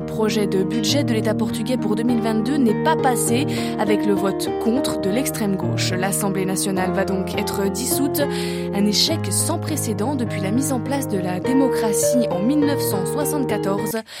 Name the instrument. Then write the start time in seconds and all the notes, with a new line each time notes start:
nylon-string guitar
Already playing: D#2 D#4
0.01 A#3
0.28 D#3
0.59 G#3
0.73 A#3
0.88 A#2
1.18 A#3
1.48 D#3 A#3
1.79 D#4
2.08 D#2 G4
2.39 A#3
2.68 D#3 A#4
2.99 G#4
3.26 A#2 G4
3.56 D#3 F4
3.87 D#4
4.16 F4
4.45 D#2 G4
4.76 D#4
5.03 D#3
5.33 D#4
5.62 A#2
5.91 D#3
6.49 D#2
6.77 F2 F3 G#3 F4
6.81 C4
7.07 G#3
7.34 F3 G4
7.65 C4
7.91 C3 F4
8.20 F3 G#4
8.81 C4
9.07 G#2 G#4
9.40 C4
9.67 D#3
9.98 D#4
10.26 D#3
10.55 D#3
10.86 C4
11.15 D#4
11.44 D#2 D#3 D#4 A#4
11.74 D#4
12.03 D#3 D5
12.32 C5
12.62 A#2 A#4
12.91 D#3 G#4
13.21 G4
13.49 G#4
13.77 D#2 A#4